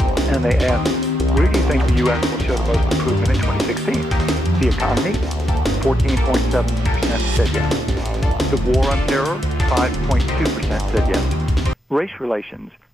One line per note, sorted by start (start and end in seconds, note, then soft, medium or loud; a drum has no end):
0.00 0.16 G1 loud
0.00 4.59 D#3 medium
0.00 1.86 C4 medium
0.00 7.33 G4 medium
0.08 closed hi-hat soft
0.17 0.33 C2 loud
0.17 snare loud
0.17 closed hi-hat medium
0.26 snare soft
0.26 closed hi-hat soft
0.34 0.84 D#2 medium
0.34 closed hi-hat medium
0.43 closed hi-hat soft
0.51 kick loud
0.51 closed hi-hat medium
0.60 snare soft
0.60 snare medium
0.68 0.81 C4 loud
0.68 0.81 D#4 medium
0.68 0.81 G4 loud
0.68 kick medium
0.68 closed hi-hat medium
0.68 open hi-hat medium
0.86 snare loud
0.86 closed hi-hat medium
0.94 snare medium
1.03 closed hi-hat medium
1.03 open hi-hat medium
1.20 1.70 C2 medium
1.20 closed hi-hat medium
1.29 closed hi-hat soft
1.37 1.45 C4 medium
1.37 1.45 D#4 medium
1.37 1.45 G4 medium
1.37 kick loud
1.37 closed hi-hat medium
1.46 closed hi-hat soft
1.54 snare loud
1.54 closed hi-hat medium
1.63 closed hi-hat soft
1.71 1.87 C2 loud
1.71 closed hi-hat medium
1.80 snare soft
1.80 zap medium
1.88 2.21 D#2 medium
1.88 4.60 A#3 medium
1.88 kick loud
1.88 closed hi-hat medium
1.97 snare medium
2.06 2.19 A#3 medium
2.06 2.19 D#4 medium
2.06 2.19 G4 loud
2.06 closed hi-hat medium
2.14 snare soft
2.23 snare loud
2.23 closed hi-hat medium
2.40 2.90 A#1 loud
2.40 kick medium
2.40 snare soft
2.40 closed hi-hat medium
2.49 snare soft
2.57 closed hi-hat medium
2.66 snare soft
2.66 closed hi-hat soft
2.74 2.82 A#3 medium
2.74 2.82 D#4 medium
2.74 2.82 G4 medium
2.74 kick loud
2.74 closed hi-hat medium
2.83 closed hi-hat soft
2.91 3.07 D#2 loud
2.91 snare loud
2.91 closed hi-hat medium
3.00 snare soft
3.00 closed hi-hat soft
3.08 3.58 G2 loud
3.08 closed hi-hat medium
3.17 closed hi-hat soft
3.26 kick loud
3.26 closed hi-hat medium
3.34 snare soft
3.34 snare medium
3.43 3.56 A#3 medium
3.43 3.56 D#4 medium
3.43 3.56 G4 loud
3.43 kick medium
3.43 closed hi-hat medium
3.43 open hi-hat medium
3.60 snare loud
3.60 closed hi-hat medium
3.69 snare medium
3.77 closed hi-hat medium
3.77 open hi-hat medium
3.94 4.27 D#2 medium
3.94 closed hi-hat medium
4.03 closed hi-hat soft
4.11 4.19 A#3 medium
4.11 4.19 D#4 medium
4.11 4.19 G4 medium
4.11 kick loud
4.11 snare loud
4.11 closed hi-hat medium
4.20 snare loud
4.20 closed hi-hat soft
4.20 closed hi-hat medium
4.28 4.44 D#2 loud
4.28 snare loud
4.28 closed hi-hat medium
4.37 closed hi-hat soft
4.46 4.61 F2 loud
4.46 closed hi-hat medium
4.54 snare soft
4.63 4.96 G1 loud
4.63 7.34 A#2 medium
4.63 7.34 A3 medium
4.63 kick loud
4.63 closed hi-hat medium
4.71 snare medium
4.80 4.93 A#3 loud
4.80 4.93 G4 medium
4.80 4.93 A4 loud
4.80 closed hi-hat medium
4.88 snare soft
4.97 snare loud
4.97 closed hi-hat medium
4.97 closed hi-hat loud
5.14 5.64 D2 medium
5.14 kick medium
5.14 snare soft
5.14 closed hi-hat medium
5.23 snare soft
5.31 closed hi-hat loud
5.31 closed hi-hat medium
5.40 snare soft
5.40 closed hi-hat soft
5.48 5.57 A#3 medium
5.48 5.57 G4 medium
5.48 5.57 A4 medium
5.48 kick loud
5.48 closed hi-hat medium
5.57 closed hi-hat soft
5.66 5.81 G1 loud
5.66 snare loud
5.66 closed hi-hat medium
5.74 snare soft
5.74 closed hi-hat soft
5.83 6.33 A#1 loud
5.83 closed hi-hat medium
6.00 kick loud
6.00 closed hi-hat loud
6.00 closed hi-hat medium
6.08 snare soft
6.08 snare medium
6.08 closed hi-hat medium
6.08 closed hi-hat soft
6.17 6.30 A#3 medium
6.17 6.30 G4 medium
6.17 6.30 A4 loud
6.17 kick medium
6.17 closed hi-hat medium
6.26 closed hi-hat medium
6.34 7.36 A#1 loud
6.34 snare loud
6.34 closed hi-hat medium
6.34 closed hi-hat loud
6.51 closed hi-hat medium
6.51 open hi-hat medium
6.68 closed hi-hat medium
6.68 closed hi-hat loud
6.68 reverse cymbal medium
6.77 snare soft
6.77 closed hi-hat soft
6.86 6.94 A#3 medium
6.86 6.94 G4 medium
6.86 6.94 A4 medium
6.86 kick loud
6.86 closed hi-hat medium
6.94 closed hi-hat soft
7.03 snare loud
7.03 closed hi-hat medium
7.03 closed hi-hat loud
7.11 closed hi-hat soft
7.20 closed hi-hat medium
7.37 7.70 D2 loud
7.37 10.08 D3 medium
7.37 10.08 A3 medium
7.37 10.08 F4 medium
7.37 kick loud
7.37 closed hi-hat medium
7.37 closed hi-hat loud
7.46 snare medium
7.54 7.67 D4 loud
7.54 7.67 F4 medium
7.54 7.67 A4 loud
7.54 closed hi-hat medium
7.63 snare soft
7.71 snare loud
7.71 closed hi-hat medium
7.71 closed hi-hat loud
7.88 8.38 A1 medium
7.88 kick medium
7.88 snare soft
7.88 closed hi-hat medium
7.97 snare soft
8.06 closed hi-hat medium
8.06 closed hi-hat loud
8.14 snare soft
8.14 closed hi-hat soft
8.23 8.31 D4 medium
8.23 8.31 F4 medium
8.23 8.31 A4 medium
8.23 kick loud
8.23 closed hi-hat medium
8.31 closed hi-hat soft
8.40 8.56 D2 loud
8.40 snare loud
8.40 closed hi-hat medium
8.40 closed hi-hat loud
8.48 snare soft
8.48 closed hi-hat soft
8.57 9.07 F1 loud
8.57 closed hi-hat medium
8.66 closed hi-hat soft
8.74 kick loud
8.74 closed hi-hat medium
8.83 snare soft
8.83 snare medium
8.91 9.04 D4 loud
8.91 9.04 F4 medium
8.91 9.04 A4 loud
8.91 kick medium
8.91 closed hi-hat medium
8.91 open hi-hat medium
9.08 snare loud
9.08 closed hi-hat medium
9.08 closed hi-hat loud
9.17 snare medium
9.26 closed hi-hat medium
9.26 open hi-hat medium
9.43 9.76 D2 medium
9.43 closed hi-hat medium
9.43 closed hi-hat loud
9.51 closed hi-hat soft
9.60 9.68 D4 medium
9.60 9.68 F4 medium
9.60 9.68 A4 medium
9.60 kick loud
9.60 snare loud
9.60 closed hi-hat medium
9.68 snare loud
9.68 closed hi-hat soft
9.68 closed hi-hat medium
9.77 9.93 D2 loud
9.77 snare loud
9.77 closed hi-hat medium
9.86 closed hi-hat soft
9.94 10.10 D#1 loud
9.94 closed hi-hat medium
10.03 snare soft
10.11 10.44 C2 medium
10.11 11.73 D#3 medium
10.11 11.73 C4 medium
10.11 11.73 G4 medium
10.11 kick loud
10.11 closed hi-hat medium
10.20 snare medium
10.28 10.41 C4 loud
10.28 10.41 D#4 medium
10.28 10.41 G4 loud
10.28 closed hi-hat medium
10.37 snare soft
10.46 snare loud
10.46 closed hi-hat medium
10.63 11.13 G1 medium
10.63 kick medium
10.63 snare soft
10.63 closed hi-hat medium
10.71 snare soft
10.80 closed hi-hat medium
10.88 snare soft
10.88 closed hi-hat soft
10.97 11.05 C4 medium
10.97 11.05 D#4 medium
10.97 11.05 G4 medium
10.97 kick loud
10.97 closed hi-hat medium
11.06 closed hi-hat soft
11.14 11.30 C2 loud
11.14 snare loud
11.14 closed hi-hat medium
11.23 snare soft
11.23 closed hi-hat soft
11.31 11.73 D#2 loud
11.31 closed hi-hat medium
11.40 closed hi-hat soft
11.48 kick loud
11.48 closed hi-hat medium
11.57 snare soft
11.57 snare medium
11.65 11.73 C4 medium
11.65 11.73 D#4 medium
11.65 11.73 G4 loud
11.65 kick medium
11.65 closed hi-hat medium
11.65 open hi-hat medium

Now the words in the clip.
and they asked, "Where do you think the U.S. will show the most improvement in 2016?" The economy, 14.7 percent said yes. The war on terror, 5.2 percent said yes. Race relations,